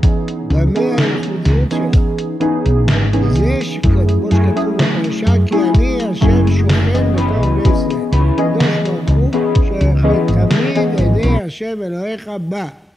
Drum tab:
HH |xxxxxxxxxxxxxxxx|xxxxxxxxxx-xxxxx|xxxxxxxxxx-xxxxx|
SD |----o-o-----o---|----o-------o---|----o-------o---|
BD |o-------o-------|o-------o-o-----|o-------o-------|